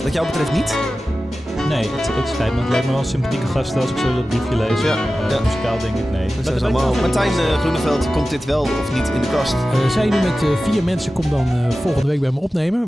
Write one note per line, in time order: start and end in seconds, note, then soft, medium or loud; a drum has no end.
0.07 0.44 E2 medium
0.07 brush sweep soft
0.07 kick soft
0.20 0.34 C#3 medium
0.20 0.34 E4 medium
0.31 0.48 D3 medium
0.31 0.45 G3 medium
0.31 0.46 B3 medium
0.31 0.46 D4 medium
0.31 0.48 F4 medium
0.31 0.46 F#4 medium
0.31 snare medium
0.31 hi-hat pedal medium
0.46 0.69 C#3 medium
0.46 0.72 E4 medium
0.46 muted upright bass stroke soft
0.57 0.94 A1 medium
0.57 brush sweep soft
0.57 kick soft
0.70 0.94 A2 medium
0.70 0.96 C#4 medium
0.82 snare medium
0.82 hi-hat pedal soft
0.96 muted upright bass stroke soft
0.96 snare soft
1.06 1.54 D2 medium
1.06 1.20 F#3 medium
1.06 1.20 A3 medium
1.06 1.21 C#4 medium
1.06 1.21 E4 medium
1.06 brush sweep medium
1.06 kick soft
1.31 snare medium
1.31 hi-hat pedal medium
1.46 1.55 F#3 medium
1.46 1.55 A3 medium
1.46 1.55 C#4 medium
1.46 1.56 E4 medium
1.46 snare soft
1.56 2.04 A1 medium
1.56 1.70 D3 medium
1.56 1.71 F#4 medium
1.56 brush sweep soft
1.56 kick soft
1.71 1.83 F#2 soft
1.71 1.86 A3 medium
1.81 1.92 A2 medium
1.81 1.97 C#4 medium
1.81 snare medium
1.81 hi-hat pedal medium
1.92 2.05 C#3 medium
1.97 2.10 E4 medium
1.97 snare soft
2.05 2.43 C#2 medium
2.05 2.20 C#3 medium
2.05 2.19 G3 medium
2.05 2.19 B3 medium
2.05 2.20 C#4 medium
2.05 2.20 E4 medium
2.05 2.26 F#4 medium
2.05 brush sweep soft
2.05 kick soft
2.20 2.34 C#3 medium
2.20 2.34 E4 medium
2.32 2.45 G2 medium
2.32 2.47 C#4 medium
2.32 snare medium
2.32 hi-hat pedal medium
2.45 2.56 F#2 medium
2.45 2.55 G2 medium
2.45 2.62 A#3 medium
2.56 2.93 F#2 medium
2.56 2.70 F#2 medium
2.56 brush sweep medium
2.56 kick soft
2.60 2.73 B3 medium
2.71 2.80 C#3 medium
2.71 2.79 E4 loud
2.80 3.05 F#3 medium
2.80 3.06 A#3 medium
2.80 3.05 C#4 medium
2.80 3.06 E4 medium
2.80 snare medium
2.80 hi-hat pedal medium
2.95 muted upright bass stroke soft
2.95 snare soft
3.05 3.52 B1 medium
3.05 brush sweep soft
3.05 kick soft
3.21 3.33 F#2 medium
3.21 3.34 A3 medium
3.30 3.46 D2 medium
3.30 3.43 F#3 medium
3.30 3.46 G3 medium
3.30 3.44 A3 medium
3.30 3.44 C#4 medium
3.30 3.44 D4 medium
3.30 snare medium
3.30 hi-hat pedal soft
3.45 3.56 C#2 medium
3.45 3.59 F3 medium
3.45 snare soft
3.55 3.72 D2 medium
3.55 3.92 D2 medium
3.55 3.75 F#3 medium
3.55 brush sweep soft
3.55 kick soft
3.68 3.83 F#2 medium
3.68 4.02 F#3 medium
3.68 4.02 A3 medium
3.68 4.02 C#4 medium
3.68 4.02 E4 medium
3.73 3.85 A3 medium
3.80 3.95 A2 medium
3.80 3.96 C#4 medium
3.80 snare soft
3.80 hi-hat pedal medium
3.95 4.05 D3 medium
3.95 4.10 F#4 medium
3.95 muted upright bass stroke soft
3.95 snare soft
4.03 4.52 C#2 medium
4.03 4.19 C#3 medium
4.03 brush sweep soft
4.03 kick soft
4.08 4.21 F4 medium
4.20 4.32 F2 soft
4.20 4.32 G#3 soft
4.29 4.46 G#2 medium
4.29 4.43 F3 medium
4.29 4.43 G#3 soft
4.29 4.43 B3 medium
4.29 4.47 B3 medium
4.29 4.43 D#4 medium
4.29 snare medium
4.29 hi-hat pedal medium
4.45 4.59 B2 medium
4.45 4.58 D#4 medium
4.54 4.91 G#1 medium
4.54 4.69 C#3 medium
4.54 4.69 F4 medium
4.54 brush sweep soft
4.54 kick soft
4.69 4.78 F3 medium
4.69 4.79 F3 medium
4.69 4.78 G#3 medium
4.69 4.78 B3 medium
4.69 4.79 D#4 medium
4.69 4.84 G#4 medium
4.79 4.93 F3 medium
4.79 4.95 A#4 loud
4.79 snare medium
4.79 hi-hat pedal soft
4.94 5.06 D#3 medium
4.94 5.07 F#4 medium
4.94 muted upright bass stroke soft
4.94 snare soft
5.03 5.40 F#1 medium
5.03 5.22 C#3 medium
5.03 5.21 E4 medium
5.03 brush sweep soft
5.03 kick soft
5.20 5.32 B2 medium
5.20 5.31 D4 medium
5.29 5.44 A2 medium
5.29 5.44 C#4 medium
5.29 snare medium
5.29 hi-hat pedal medium
5.44 6.00 F#2 medium
5.44 5.99 A3 medium
5.44 muted upright bass stroke soft
5.44 kick medium
5.44 ride medium
5.53 6.00 C#2 medium
5.53 brush sweep soft
5.79 snare medium
5.79 hi-hat pedal soft
5.93 6.25 G3 medium
5.93 6.25 B3 medium
5.93 6.26 C#4 medium
5.93 6.26 E4 medium
5.93 snare soft
6.03 6.40 C#2 medium
6.03 brush sweep soft
6.03 kick soft
6.28 snare medium
6.28 hi-hat pedal medium
6.42 6.51 C#2 medium
6.42 snare soft
6.52 6.99 C2 medium
6.52 brush sweep soft
6.52 kick soft
6.67 6.99 G3 medium
6.67 7.00 A#3 medium
6.67 6.99 D4 medium
6.67 7.00 E4 medium
6.78 snare medium
6.78 hi-hat pedal soft
6.92 7.15 F#2 medium
6.92 7.16 B3 medium
6.92 snare medium
6.92 ride medium
7.00 7.48 B1 medium
7.00 7.14 A3 medium
7.00 7.14 C#4 medium
7.00 7.14 D4 medium
7.00 7.15 F#4 medium
7.00 brush sweep medium
7.16 7.53 A2 medium
7.16 7.54 C#4 medium
7.27 snare medium
7.27 hi-hat pedal soft
7.41 snare soft
7.51 7.98 D2 medium
7.51 7.78 B2 medium
7.51 7.80 D4 medium
7.51 brush sweep soft
7.51 kick soft
7.74 8.02 F#2 medium
7.74 8.00 A3 medium
7.74 8.05 B3 medium
7.74 8.00 C#4 medium
7.74 7.99 D4 medium
7.74 7.99 F#4 medium
7.74 snare medium
7.74 hi-hat pedal medium
7.90 snare soft
7.99 8.37 E2 medium
7.99 8.25 B2 medium
7.99 8.13 G3 medium
7.99 8.13 B3 medium
7.99 8.14 D4 medium
7.99 8.26 E4 medium
7.99 8.14 F#4 medium
7.99 brush sweep medium
7.99 kick soft
7.99 snare soft
8.15 kick medium
8.25 snare medium
8.25 hi-hat pedal medium
8.40 muted upright bass stroke soft
8.40 snare soft
8.50 8.80 A1 loud
8.50 brush sweep medium
8.50 kick soft
8.64 8.87 A2 medium
8.64 8.73 G3 medium
8.64 8.73 B3 medium
8.64 8.74 C#4 medium
8.64 8.89 C#4 medium
8.64 8.74 F#4 medium
8.64 snare medium
8.64 ride medium
8.74 hi-hat pedal soft
8.82 8.90 E2 medium
8.89 8.98 C#2 medium
8.89 9.28 A2 medium
8.89 9.28 D4 medium
8.89 snare soft
8.98 9.36 D2 medium
8.98 9.48 F#3 medium
8.98 9.48 A3 medium
8.98 9.49 C#4 medium
8.98 9.49 E4 medium
8.98 brush sweep soft
8.98 kick soft
9.23 9.49 C#3 medium
9.23 9.53 E4 medium
9.23 snare medium
9.23 hi-hat pedal medium
9.37 9.47 C#2 medium
9.37 snare soft
9.48 9.79 B1 medium
9.48 9.74 B2 medium
9.48 9.75 D#4 medium
9.48 brush sweep medium
9.48 kick soft
9.72 9.97 D#3 medium
9.72 9.98 F#4 medium
9.72 snare medium
9.72 hi-hat pedal medium
9.81 9.89 F#2 medium
9.88 9.97 B2 medium
9.88 snare soft
9.97 10.21 E2 medium
9.97 10.11 G3 medium
9.97 10.11 B3 medium
9.97 10.12 D4 medium
9.97 10.12 F#4 medium
9.97 brush sweep soft
9.97 kick soft
10.11 10.25 C#3 medium
10.11 10.26 E4 medium
10.21 10.45 B1 medium
10.21 10.38 B2 medium
10.21 10.41 D4 medium
10.21 snare medium
10.21 hi-hat pedal soft
10.36 10.71 A2 medium
10.36 10.73 C#4 medium
10.46 10.84 A1 medium
10.46 brush sweep medium
10.46 kick soft
10.61 10.70 G3 medium
10.61 10.71 B3 medium
10.61 10.71 C#4 medium
10.61 10.71 E4 medium
10.71 snare medium
10.71 hi-hat pedal soft
10.86 10.95 A2 medium
10.86 snare soft
10.96 11.20 D2 medium
10.96 11.09 F#3 medium
10.96 11.10 A3 soft
10.96 11.10 C#4 medium
10.96 11.10 E4 medium
10.96 brush sweep soft
10.96 kick soft
10.96 snare soft
11.21 11.45 C#2 medium
11.21 kick soft
11.21 snare medium
11.21 hi-hat pedal medium
11.25 11.37 G5 medium
11.36 11.47 F5 medium
11.36 snare soft
11.46 11.70 E2 medium
11.46 brush sweep soft
11.46 kick soft
11.46 snare soft
11.50 11.63 F#5 medium
11.64 11.72 E5 medium
11.70 11.95 F#2 medium
11.70 11.84 F#3 medium
11.70 11.84 A3 medium
11.70 11.84 C#4 medium
11.70 11.84 E4 medium
11.70 kick soft
11.70 snare medium
11.70 hi-hat pedal medium
11.74 11.87 D5 medium
11.86 11.97 C#5 medium
11.86 snare soft
11.95 12.03 G2 medium
11.95 11.96 A#4 soft
11.95 brush sweep medium
11.95 kick soft
11.95 snare soft